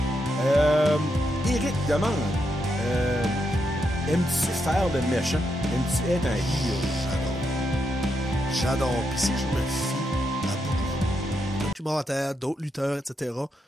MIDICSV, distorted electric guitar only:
0, 0, Header, 1, 2, 480
1, 0, Start_track
1, 0, Key_signature, 0, "major"
1, 0, Tempo, 597610
1, 1161, Time_signature, 4, 2, 24, 8
1, 9420, End_track
2, 0, Start_track
2, 0, Title_t, "Distorted electric guitar"
2, 0, Program_c, 0, 30
2, 0, Note_on_c, 0, 48, 80
2, 0, Note_on_c, 0, 55, 76
2, 0, Note_on_c, 0, 60, 86
2, 176, Note_off_c, 0, 48, 0
2, 186, Note_on_c, 0, 48, 98
2, 194, Note_off_c, 0, 55, 0
2, 202, Note_off_c, 0, 60, 0
2, 203, Note_on_c, 0, 55, 93
2, 211, Note_on_c, 0, 60, 111
2, 412, Note_off_c, 0, 60, 0
2, 422, Note_on_c, 0, 60, 83
2, 441, Note_off_c, 0, 55, 0
2, 451, Note_on_c, 0, 55, 61
2, 658, Note_off_c, 0, 48, 0
2, 668, Note_on_c, 0, 48, 81
2, 673, Note_off_c, 0, 55, 0
2, 683, Note_on_c, 0, 55, 80
2, 684, Note_off_c, 0, 60, 0
2, 693, Note_on_c, 0, 60, 76
2, 898, Note_off_c, 0, 60, 0
2, 908, Note_on_c, 0, 60, 76
2, 926, Note_off_c, 0, 55, 0
2, 935, Note_on_c, 0, 55, 64
2, 1140, Note_off_c, 0, 48, 0
2, 1140, Note_off_c, 0, 60, 0
2, 1143, Note_on_c, 0, 43, 91
2, 1153, Note_off_c, 0, 55, 0
2, 1159, Note_on_c, 0, 50, 106
2, 1168, Note_on_c, 0, 55, 112
2, 1382, Note_off_c, 0, 55, 0
2, 1392, Note_on_c, 0, 55, 77
2, 1405, Note_off_c, 0, 50, 0
2, 1415, Note_on_c, 0, 50, 71
2, 1613, Note_off_c, 0, 43, 0
2, 1623, Note_on_c, 0, 43, 75
2, 1629, Note_off_c, 0, 50, 0
2, 1639, Note_off_c, 0, 55, 0
2, 1639, Note_on_c, 0, 50, 80
2, 1648, Note_on_c, 0, 55, 88
2, 1856, Note_off_c, 0, 55, 0
2, 1865, Note_on_c, 0, 55, 83
2, 1886, Note_off_c, 0, 50, 0
2, 1896, Note_on_c, 0, 50, 72
2, 2096, Note_off_c, 0, 43, 0
2, 2105, Note_on_c, 0, 43, 97
2, 2110, Note_off_c, 0, 50, 0
2, 2120, Note_on_c, 0, 50, 108
2, 2123, Note_off_c, 0, 55, 0
2, 2133, Note_on_c, 0, 55, 100
2, 2327, Note_off_c, 0, 55, 0
2, 2337, Note_on_c, 0, 55, 81
2, 2353, Note_off_c, 0, 50, 0
2, 2363, Note_on_c, 0, 50, 61
2, 2573, Note_off_c, 0, 43, 0
2, 2583, Note_on_c, 0, 43, 75
2, 2587, Note_off_c, 0, 50, 0
2, 2597, Note_off_c, 0, 55, 0
2, 2597, Note_on_c, 0, 50, 83
2, 2607, Note_on_c, 0, 55, 78
2, 2815, Note_off_c, 0, 55, 0
2, 2825, Note_on_c, 0, 55, 81
2, 2840, Note_off_c, 0, 50, 0
2, 2850, Note_on_c, 0, 50, 67
2, 3054, Note_off_c, 0, 43, 0
2, 3058, Note_off_c, 0, 55, 0
2, 3058, Note_on_c, 0, 41, 96
2, 3068, Note_off_c, 0, 50, 0
2, 3071, Note_on_c, 0, 48, 105
2, 3080, Note_on_c, 0, 53, 109
2, 3302, Note_off_c, 0, 53, 0
2, 3311, Note_on_c, 0, 53, 78
2, 3326, Note_off_c, 0, 48, 0
2, 3336, Note_on_c, 0, 48, 71
2, 3549, Note_off_c, 0, 41, 0
2, 3558, Note_on_c, 0, 41, 77
2, 3562, Note_off_c, 0, 48, 0
2, 3570, Note_off_c, 0, 53, 0
2, 3572, Note_on_c, 0, 48, 76
2, 3580, Note_on_c, 0, 53, 85
2, 3784, Note_off_c, 0, 53, 0
2, 3793, Note_on_c, 0, 53, 82
2, 3812, Note_off_c, 0, 48, 0
2, 3822, Note_on_c, 0, 48, 68
2, 4020, Note_off_c, 0, 41, 0
2, 4029, Note_on_c, 0, 41, 105
2, 4035, Note_off_c, 0, 48, 0
2, 4045, Note_off_c, 0, 53, 0
2, 4045, Note_on_c, 0, 48, 98
2, 4054, Note_on_c, 0, 53, 102
2, 4266, Note_off_c, 0, 53, 0
2, 4276, Note_on_c, 0, 53, 86
2, 4294, Note_off_c, 0, 48, 0
2, 4304, Note_on_c, 0, 48, 57
2, 4505, Note_off_c, 0, 41, 0
2, 4514, Note_on_c, 0, 41, 74
2, 4518, Note_off_c, 0, 48, 0
2, 4528, Note_off_c, 0, 53, 0
2, 4528, Note_on_c, 0, 48, 77
2, 4537, Note_on_c, 0, 53, 76
2, 4733, Note_off_c, 0, 53, 0
2, 4743, Note_on_c, 0, 53, 67
2, 4757, Note_off_c, 0, 48, 0
2, 4767, Note_on_c, 0, 48, 58
2, 4978, Note_off_c, 0, 53, 0
2, 4979, Note_off_c, 0, 48, 0
2, 4984, Note_off_c, 0, 41, 0
2, 4988, Note_on_c, 0, 48, 95
2, 5000, Note_on_c, 0, 55, 94
2, 5015, Note_on_c, 0, 60, 107
2, 5224, Note_off_c, 0, 60, 0
2, 5227, Note_on_c, 0, 60, 86
2, 5250, Note_off_c, 0, 55, 0
2, 5253, Note_on_c, 0, 55, 64
2, 5470, Note_off_c, 0, 48, 0
2, 5473, Note_on_c, 0, 48, 76
2, 5490, Note_off_c, 0, 55, 0
2, 5493, Note_on_c, 0, 55, 89
2, 5498, Note_off_c, 0, 60, 0
2, 5502, Note_on_c, 0, 60, 96
2, 5713, Note_off_c, 0, 60, 0
2, 5716, Note_on_c, 0, 60, 83
2, 5735, Note_off_c, 0, 55, 0
2, 5738, Note_on_c, 0, 55, 76
2, 5951, Note_off_c, 0, 48, 0
2, 5954, Note_on_c, 0, 48, 96
2, 5967, Note_off_c, 0, 55, 0
2, 5970, Note_on_c, 0, 55, 93
2, 5973, Note_off_c, 0, 60, 0
2, 5983, Note_on_c, 0, 60, 95
2, 6188, Note_off_c, 0, 60, 0
2, 6197, Note_on_c, 0, 60, 71
2, 6215, Note_off_c, 0, 55, 0
2, 6218, Note_on_c, 0, 55, 60
2, 6432, Note_off_c, 0, 48, 0
2, 6442, Note_on_c, 0, 48, 71
2, 6452, Note_off_c, 0, 55, 0
2, 6455, Note_off_c, 0, 60, 0
2, 6455, Note_on_c, 0, 55, 75
2, 6465, Note_on_c, 0, 60, 81
2, 6669, Note_off_c, 0, 60, 0
2, 6678, Note_on_c, 0, 60, 75
2, 6700, Note_off_c, 0, 55, 0
2, 6703, Note_on_c, 0, 55, 55
2, 6916, Note_off_c, 0, 48, 0
2, 6926, Note_on_c, 0, 48, 94
2, 6940, Note_off_c, 0, 55, 0
2, 6943, Note_on_c, 0, 55, 92
2, 6944, Note_off_c, 0, 60, 0
2, 6953, Note_on_c, 0, 60, 113
2, 7157, Note_off_c, 0, 60, 0
2, 7166, Note_on_c, 0, 60, 81
2, 7188, Note_off_c, 0, 55, 0
2, 7191, Note_on_c, 0, 55, 66
2, 7397, Note_off_c, 0, 48, 0
2, 7406, Note_on_c, 0, 48, 68
2, 7416, Note_off_c, 0, 55, 0
2, 7420, Note_off_c, 0, 60, 0
2, 7420, Note_on_c, 0, 55, 81
2, 7430, Note_on_c, 0, 60, 78
2, 7636, Note_off_c, 0, 60, 0
2, 7646, Note_on_c, 0, 60, 87
2, 7667, Note_off_c, 0, 55, 0
2, 7670, Note_on_c, 0, 55, 70
2, 7880, Note_off_c, 0, 48, 0
2, 7890, Note_off_c, 0, 55, 0
2, 7890, Note_on_c, 0, 48, 94
2, 7899, Note_on_c, 0, 55, 95
2, 7902, Note_off_c, 0, 60, 0
2, 7912, Note_on_c, 0, 60, 114
2, 8112, Note_off_c, 0, 60, 0
2, 8121, Note_on_c, 0, 60, 81
2, 8136, Note_off_c, 0, 55, 0
2, 8146, Note_on_c, 0, 55, 65
2, 8347, Note_off_c, 0, 48, 0
2, 8356, Note_on_c, 0, 48, 88
2, 8360, Note_off_c, 0, 55, 0
2, 8370, Note_on_c, 0, 55, 71
2, 8373, Note_off_c, 0, 60, 0
2, 8382, Note_on_c, 0, 60, 85
2, 8595, Note_off_c, 0, 60, 0
2, 8605, Note_on_c, 0, 60, 77
2, 8618, Note_off_c, 0, 55, 0
2, 8627, Note_on_c, 0, 55, 62
2, 8825, Note_off_c, 0, 48, 0
2, 8829, Note_off_c, 0, 60, 0
2, 8840, Note_on_c, 0, 43, 95
2, 8841, Note_off_c, 0, 55, 0
2, 8852, Note_on_c, 0, 50, 102
2, 8867, Note_on_c, 0, 55, 123
2, 9077, Note_off_c, 0, 55, 0
2, 9087, Note_on_c, 0, 55, 82
2, 9107, Note_off_c, 0, 50, 0
2, 9116, Note_on_c, 0, 50, 63
2, 9317, Note_off_c, 0, 43, 0
2, 9326, Note_on_c, 0, 43, 78
2, 9328, Note_off_c, 0, 50, 0
2, 9337, Note_on_c, 0, 50, 74
2, 9342, Note_off_c, 0, 55, 0
2, 9351, Note_on_c, 0, 55, 86
2, 9420, Note_off_c, 0, 43, 0
2, 9420, Note_off_c, 0, 50, 0
2, 9420, Note_off_c, 0, 55, 0
2, 9420, End_track
0, 0, End_of_file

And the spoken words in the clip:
Euh, Eric demande, euh, moi, aimes-tu faire le méchant? Aimes-tu être un heel? J'adore. J'adore. Puis si je me fie à beaucoup de documentaires, d'autres lutteurs, etc.,